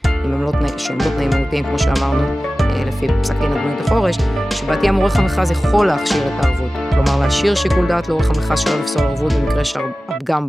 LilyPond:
<<
  \new Staff \with { instrumentName = "Steel pan" } { \time 4/4 \key d \minor \tempo 4 = 94 f''16 r8 d''16 r16 f''16 g''16 r16 f''16 r8 e''16 r16 d''16 r16 cis''16 | d''16 r8 bes'16 r16 d''16 f''16 r16 e''16 r8 d''16 r16 cis''16 r16 d''16 | f''16 r8 d''16 r16 f''16 g''16 r16 f''16 r8 e''16 r16 d''16 r16 cis''16 | cis''16 r8 a'16 r16 cis''16 f''16 r16 e''16 r8 d''16 r16 cis''16 r16 e''16 | }
  \new Staff \with { instrumentName = "Grand piano" } { \time 4/4 \key d \minor <a d' f' a'>16 r8 <a d' f' a'>8. <a d' f' a'>8 r8 <a d' f' a'>16 r8 <a d' f' a'>16 r8 | <bes d' g' a'>16 r8 <bes d' g' a'>8. <bes d' g' a'>8 r8 <bes d' g' a'>16 r8 <bes d' g' a'>16 r8 | <a d' f' a'>16 r8 <a d' f' a'>8. <a d' f' a'>8 r8 <a d' f' a'>16 r8 <a d' f' a'>16 r8 | <a cis' e' a'>16 r8 <a cis' e' a'>8. <a cis' e' a'>8 r8 <a cis' e' a'>16 r4 r16 | }
  \new Staff \with { instrumentName = "String section" } { \time 4/4 \key d \minor << { <f f' a'>1 | <g bes>1 | <f f' a'>1 | <cis' e'>1 | } \\ { d'1~ | d'1~ | d'1 | a1 | } >> }
  \new Staff \with { instrumentName = "Upright bass" } { \clef bass \time 4/4 \key d \minor d,8. bes,,16 r8 a,,8 d,8. cis,8. d,8 | g,,8. g,,8. r8 a,,8. g,,8. g,,8 | d,8. bes,,16 r8 a,,8 d,8. cis,8. d,8 | a,,8. a,,8. r8 bes,,8. a,,16 r4 | }
  \new DrumStaff \with { instrumentName = "Drums" } \drummode { \time 4/4 <hh bd>8. bd16 hh8 <ss sn>8 <hh bd>8. bd16 <hh ss sn>4 | <hh bd>8. bd16 hh4 <hh bd>8 <bd sn>8 <hh ss sn>4 | <hh bd>8. bd16 hh8 <ss sn>8 <hh bd>8. bd16 <hh ss sn>4 | <hh bd>8. bd16 hh8 <ss sn>8 <hh bd>8 <bd sn>8 r4 | }
>>